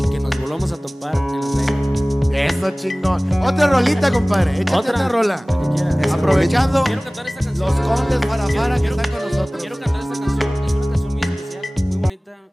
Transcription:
Already playing: fingered electric bass C#2, nylon-string guitar C#3 G#3 C#4 G#4
0.01 cabasa
0.03 kick, cabasa
0.05 cabasa
0.19 cabasa
0.32 finger snap, cabasa
0.46 cabasa
0.59 fingered electric bass C#2, cabasa
0.74 cabasa
0.87 cabasa
1.01 cabasa
1.13 nylon-string guitar C#3, kick, cabasa
1.28 cabasa
1.42 cabasa
1.45 cabasa
1.48 cabasa
1.51 fingered electric bass C#2, cabasa
1.55 cabasa
1.58 cabasa
1.62 cabasa
1.65 nylon-string guitar G#3 C#4 G#4, finger snap, cabasa
1.83 cabasa
1.95 kick, cabasa
2.10 cabasa
2.22 kick, cabasa
2.37 cabasa
2.49 fingered electric bass F2, finger snap, cabasa, claves
2.64 cabasa
2.78 cabasa
2.90 claves
3.04 fingered electric bass F#2, kick, cabasa
3.18 cabasa
3.31 nylon-string guitar F#3, kick, cabasa
3.46 cabasa
3.60 cabasa
3.72 fingered electric bass F#2, cabasa
3.86 nylon-string guitar A#3 C#4 G#4, finger snap, cabasa
4.01 cabasa
4.13 kick, cabasa, claves
4.27 cabasa
4.40 kick, cabasa
4.55 cabasa
4.67 finger snap, cabasa
4.82 cabasa
4.95 fingered electric bass F#2, cabasa
5.09 cabasa
5.23 cabasa
5.37 cabasa
5.48 nylon-string guitar F2, kick, cabasa
5.64 cabasa
5.77 cabasa
5.90 fingered electric bass F2, cabasa
6.03 nylon-string guitar G#3 C4 G#4, finger snap, cabasa
6.18 cabasa
6.31 kick, cabasa, claves
6.45 cabasa
6.58 kick, cabasa
6.73 cabasa
6.86 fingered electric bass G#2, finger snap, cabasa, claves
7.01 cabasa
7.14 cabasa
7.27 cabasa, claves
7.40 fingered electric bass C#2, kick, cabasa
7.55 cabasa
7.67 nylon-string guitar C#3, kick, cabasa
7.82 cabasa
7.96 cabasa
8.09 fingered electric bass C#2, cabasa
8.22 nylon-string guitar G#3 C#4 G#4, finger snap, cabasa
8.28 cabasa
8.32 cabasa
8.36 cabasa
8.41 cabasa
8.46 kick, cabasa, claves
8.50 cabasa
8.64 cabasa
8.76 kick, cabasa
8.92 cabasa
9.04 finger snap, cabasa
9.19 cabasa
9.32 fingered electric bass C#2, cabasa
9.46 cabasa
9.59 cabasa
9.74 cabasa
9.86 nylon-string guitar C#3, kick, cabasa
10.01 cabasa
10.14 cabasa
10.27 fingered electric bass C#2, cabasa
10.40 nylon-string guitar G#3 C#4 G#4, finger snap, cabasa
10.55 cabasa
10.68 kick, cabasa
10.82 cabasa
10.95 kick, cabasa
11.10 cabasa
11.21 fingered electric bass F2, finger snap, cabasa, claves
11.37 cabasa
11.51 cabasa
11.63 cabasa, claves
11.76 fingered electric bass F#2, kick, cabasa
11.91 cabasa
12.03 nylon-string guitar F#3, kick, cabasa

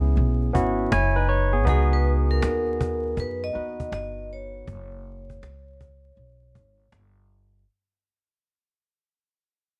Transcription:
Already playing: upright bass C#2, tine electric piano B3 C#4 E4 G#4
0.05 cajon slap
0.16 upright bass B1, cajon slap
0.42 cajon slap
0.53 upright bass G#1, tine electric piano B3 C#4 E4 F#4, cajon bass
0.79 cajon slap
0.92 upright bass F#1, tine electric piano E4 C#5 G#5, cajon slap
1.16 tine electric piano D#4 B4, cajon slap
1.29 tine electric piano C#5, cajon slap
1.53 tine electric piano B3 G#4, cajon slap
1.65 upright bass C#2, tine electric piano B3 D#4 F#4, cajon bass
1.69 tine electric piano G#4, vibraphone G#4
1.92 vibraphone B4, cajon slap
2.04 cajon slap
2.30 vibraphone A#4, cajon slap
2.42 upright bass D#2, cajon slap
2.66 cajon slap
2.81 cajon bass
3.05 cajon slap
3.17 upright bass F#2, vibraphone B4, cajon bass, cajon slap
3.43 vibraphone D#5, cajon slap
3.53 upright bass D#2, tine electric piano B3 D#4 F#4 B4, cajon slap
3.80 cajon bass
3.92 upright bass G1, vibraphone D#5, cajon slap
4.18 cajon slap
4.31 vibraphone C#5, cajon slap
4.55 cajon slap
4.67 upright bass F#1, cajon bass
4.92 cajon slap
5.04 cajon slap
5.30 cajon bass
5.42 upright bass C#2, cajon slap
5.66 cajon slap
5.81 cajon bass
6.05 cajon slap
6.16 upright bass B1, cajon slap
6.43 cajon slap
6.55 upright bass G#1, cajon bass
6.79 cajon slap
6.92 upright bass G1, cajon slap
7.17 cajon slap
7.30 cajon slap
7.54 cajon slap

